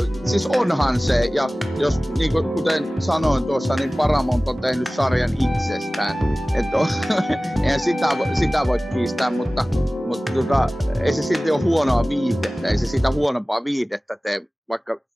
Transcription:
Already playing: G3 B3 D4 F#4 B4
0.00 kick, open hi-hat, cabasa
0.14 open hi-hat, cabasa
0.23 G3 B3 D4, mid tom, low conga
0.28 F#4 B4
0.41 open hi-hat, high conga, cabasa
0.54 finger snap, open hi-hat, cabasa
0.68 cabasa
0.81 kick, high conga, low conga
0.95 mid tom, open hi-hat, cabasa
1.04 F#1 F#3 A3 C4 E4 A4, kick, open hi-hat, cabasa
1.09 E4 F#4 C5
1.22 open hi-hat, cabasa
1.49 open hi-hat, cabasa
1.61 finger snap, mid tom, open hi-hat, cabasa
1.76 open hi-hat, high conga, cabasa
1.88 E1, kick, low conga
2.03 open hi-hat, cabasa
2.16 kick, open hi-hat, cabasa
2.30 mid tom, open hi-hat, cabasa
2.41 A3 C4 E4 F#4 C5, low conga
2.57 open hi-hat, high conga, cabasa
2.70 finger snap, open hi-hat, cabasa
2.85 cabasa
2.97 E4, mid tom, high conga, low conga
3.11 open hi-hat, cabasa
3.20 F#1 A3 C4 D4, kick, open hi-hat, cabasa
3.25 F#4 C5
3.38 open hi-hat, cabasa
3.65 mid tom, open hi-hat, cabasa
3.78 finger snap, open hi-hat, cabasa
3.92 open hi-hat, high conga, cabasa
4.04 E1, kick, low conga
4.19 open hi-hat, cabasa
4.32 kick, mid tom, open hi-hat, cabasa
4.46 open hi-hat, cabasa
4.58 low conga
4.73 open hi-hat, high conga, cabasa
4.86 finger snap, open hi-hat, cabasa
5.00 mid tom, open hi-hat, cabasa
5.13 E1, kick, high conga, low conga
5.27 open hi-hat, cabasa
5.37 E1 E3 G3 B3 D4 G4 G5, kick, open hi-hat, cabasa
5.42 E4 B4
5.55 mid tom, open hi-hat, cabasa
5.81 open hi-hat, cabasa
5.94 A5, finger snap, open hi-hat, cabasa
6.08 open hi-hat, high conga, cabasa
6.21 D2, kick, mid tom, low conga
6.36 open hi-hat, cabasa
6.48 G5, kick, open hi-hat, cabasa
6.63 open hi-hat, cabasa
6.74 G3 B3 D4 E4 B4, low conga
6.90 mid tom, open hi-hat, high conga, cabasa
7.02 F#5, finger snap, open hi-hat, cabasa
7.17 cabasa
7.29 B3 D4 B4, high conga, low conga
7.44 open hi-hat, cabasa
7.53 G1 G3 B3 D4 A5, kick, mid tom, open hi-hat, cabasa
7.58 F#3 B4
7.71 open hi-hat, cabasa
7.83 G5
7.98 open hi-hat, cabasa
8.11 finger snap, open hi-hat, cabasa
8.25 mid tom, open hi-hat, high conga, cabasa
8.37 D2, kick, low conga
8.52 open hi-hat, cabasa
8.64 D5, kick, open hi-hat, cabasa
8.79 open hi-hat, cabasa
8.88 G3 B3 D4, mid tom, low conga
8.93 F#4 B4
9.06 open hi-hat, high conga, cabasa
9.19 finger snap, open hi-hat, cabasa
9.33 cabasa
9.45 kick, high conga, low conga
9.60 mid tom, open hi-hat, cabasa
9.69 F#1 F#3 A3 C4 E4, kick, open hi-hat, cabasa
9.73 E4 F#4 A4 C5
9.87 open hi-hat, cabasa
10.14 open hi-hat, cabasa
10.27 finger snap, mid tom, open hi-hat, cabasa
10.41 open hi-hat, high conga, cabasa
10.53 E1, kick, low conga
10.68 open hi-hat, cabasa
10.80 kick, open hi-hat, cabasa
10.95 mid tom, open hi-hat, cabasa
11.06 A3 C4 E4 F#4 C5, low conga
11.22 open hi-hat, high conga, cabasa
11.35 finger snap, open hi-hat, cabasa
11.50 cabasa
11.61 E4, mid tom, high conga, low conga
11.76 open hi-hat, cabasa
11.85 F#1 A3 C4 D4, kick, open hi-hat
11.89 F#4 C5, cabasa
12.04 open hi-hat, cabasa
12.31 mid tom, open hi-hat, cabasa
12.44 finger snap, open hi-hat, cabasa
12.58 open hi-hat, high conga, cabasa
12.70 E1, kick, low conga
12.85 open hi-hat, cabasa
12.97 kick, mid tom, open hi-hat, cabasa
13.12 open hi-hat, cabasa

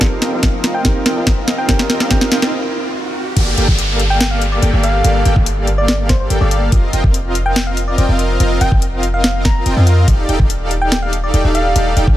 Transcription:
Already playing: F3, riser
0.00 C4 D#4 F4 G4 A#4, kick, snare, closed hi-hat
0.22 C4 F4 A#4 D#5 G5, snare, closed hi-hat
0.33 C4 F4 A#4 D#5 F5
0.43 kick, snare, closed hi-hat
0.64 snare, closed hi-hat
0.74 G5
0.83 C4 D#4 G4 A#4 D#5, kick, snare, closed hi-hat
0.87 A#4
1.06 C4 F4 A#4 D#5 G5, snare, closed hi-hat
1.16 C4 F4 A#4 D#5 F5
1.27 kick, snare, closed hi-hat
1.48 snare, closed hi-hat
1.58 G5
1.67 C4 D#4 F4 G4 A#4 D#5 F5 G5, kick, snare, closed hi-hat
1.79 snare
1.90 C4 F4 A#4 D#5 G5, snare, closed hi-hat
2.00 C4 F4 A#4 D#5 F5, snare
2.09 C4 D#4 F4 G4 A#4 D#5 G5, kick, snare, closed hi-hat
2.13 A#4
2.21 snare
2.32 C4 F4 A#4 D#5 G5, snare, closed hi-hat
2.42 C4 F4 A#4 D#5 F5, snare
3.36 G1 A#3 G4 A4 D5 F5, kick, closed hi-hat, crash, downlifter
3.57 G1 A#3 G4 A4 D5 G5, closed hi-hat
3.68 G1 A#3 G4 A4 D5 F5, kick
3.79 closed hi-hat
4.00 closed hi-hat
4.10 G5
4.21 snare, closed hi-hat
4.31 F5
4.42 closed hi-hat
4.52 D5
4.62 G1 A#3 G4 A4 D5 G5, closed hi-hat
4.73 G1 A#3 G4 A4 D5 F5
4.83 F5, closed hi-hat
5.04 G1 A#3 G4 A4 D5 F5, closed hi-hat
5.25 G1 A#3 G4 A4 D5 G5, closed hi-hat
5.36 G1 A#3 A4 D5 F5, kick
5.46 closed hi-hat
5.67 closed hi-hat
5.78 D5
5.88 D5, snare, closed hi-hat
6.09 C5, kick, snare, closed hi-hat
6.20 C5
6.30 G1 A#3 G4 A4 D5 G5, closed hi-hat
6.41 G1 A#3 G4 A4 D5 F5
6.51 D5, closed hi-hat
6.72 F1 C4 F4 A#4 D#5 F5, kick, closed hi-hat
6.93 F1 C4 F4 A#4 D#5 G5, closed hi-hat
7.04 F1, kick
7.14 closed hi-hat
7.35 closed hi-hat
7.46 G5
7.56 snare, closed hi-hat
7.67 F5
7.77 closed hi-hat
7.88 D5
7.98 F1 C4 F4 A#4 D5 D#5 G5, closed hi-hat
8.09 F1 C4 F4 A#4 D#5 F5
8.19 closed hi-hat
8.40 F1 C4 F4 A#4 D#5 F5, closed hi-hat
8.61 F1 C4 F4 A#4 D#5 G5, closed hi-hat
8.72 F1, kick
8.82 closed hi-hat
9.03 closed hi-hat
9.14 F5
9.24 snare, closed hi-hat
9.45 A#5, kick, snare, closed hi-hat
9.66 F1 C4 F4 A#4 D#5 G5, closed hi-hat
9.77 F2 C4 F4 A#4 D#5 F5
9.87 closed hi-hat
10.08 D#1 D#4 G4 A4 D5 F5, kick, closed hi-hat
10.29 D#1 D#4 G4 A4 D5 G5, closed hi-hat
10.40 D#1 G4 A4 D5 F5, kick
10.50 closed hi-hat
10.71 closed hi-hat
10.82 G5
10.92 G5, snare, closed hi-hat
11.03 F5
11.13 closed hi-hat
11.24 D5
11.34 D#1 D#4 G4 A4 D5 G5, closed hi-hat
11.44 D#1 D#4 G4 A4 D5 F5
11.55 F5, closed hi-hat
11.76 D#1 D#4 G4 A4 D5 F5, closed hi-hat
11.97 D#1 D#4 G4 A4 D5 G5, closed hi-hat
12.07 D#1 D#4 G4 A4 D5 F5, kick

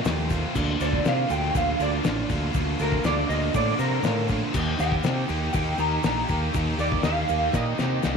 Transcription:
0.05 D#2 C3 F3 A3 C4 F4, snare, open hi-hat, shaker
0.29 C3 F3 A3 C4 F4, kick, open hi-hat, shaker
0.55 D2 D3 A#3 D4 F4, kick, crash, shaker
0.80 D2 D3 A#3 D4 F4 D5, open hi-hat, shaker
0.93 kick
1.05 C3 D3 A#3 D4 F4 F5, snare, open hi-hat, shaker
1.29 D2 D3 A#3 D4 F4 G5, open hi-hat, shaker
1.55 D2 D3 A#3 D4 F4 F5, kick, open hi-hat, shaker
1.79 D2 D3 A#3 D4 F4 D5, open hi-hat, shaker
2.04 A1 D3 A#3 D4 F4, snare, open hi-hat, shaker
2.29 D2 D3 A#3 D4 F4, kick, open hi-hat, shaker
2.54 D2 D3 A#3 D4 F4, kick, open hi-hat, shaker
2.79 D2 D3 A#3 D4 F4 A#4, open hi-hat, shaker
2.92 kick
3.04 D2 D3 A#3 D4 F4 D5, snare, open hi-hat, shaker
3.29 D2 D3 A#3 D4 F4 D#5, open hi-hat, shaker
3.54 A2 D3 A#3 D4 F4 D5, kick, open hi-hat, shaker
3.79 C3 D3 A#3 D4 F4 A#4, open hi-hat, shaker
4.03 A2 D3 A#3 D4 F4, snare, open hi-hat, shaker
4.28 D3 A#3 D4 F4, kick, open hi-hat, shaker
4.54 D#2 D#3 A#3 D#4 G4, kick, crash, shaker
4.78 D#2 D#3 A#3 D#4 G4 G5, open hi-hat, shaker
4.92 kick
5.03 C3 D#3 A#3 D#4 G4, snare, open hi-hat, shaker
5.28 D#2 D#3 A#3 D#4 G4, open hi-hat, shaker
5.53 D#2 D#3 A#3 D#4 G4 G5, kick, open hi-hat, shaker
5.78 D#2 D#3 A#3 D#4 G4 A#5, open hi-hat, shaker
6.03 A#1 D#3 A#3 D#4 G4 A#5, snare, open hi-hat, shaker
6.28 D#2 D#3 A#3 D#4 G4, kick, open hi-hat, shaker
6.54 D#2 D#3 A#3 D#4 G4, kick, open hi-hat, shaker
6.78 D#2 D#3 A#3 D#4 G4 D5, open hi-hat, shaker
6.92 kick
7.03 D#2 D#3 A#3 D#4 G4 F5, snare, open hi-hat, shaker
7.29 D#2 D#3 A#3 D#4 G4, open hi-hat, shaker
7.53 A#2 D#3 A#3 D#4 G4 D#5, kick, snare, shaker
7.78 C3 D#3 A#3 D#4 G4, snare, shaker
8.03 C2 D#3 A#3 D#4 G4, snare, shaker

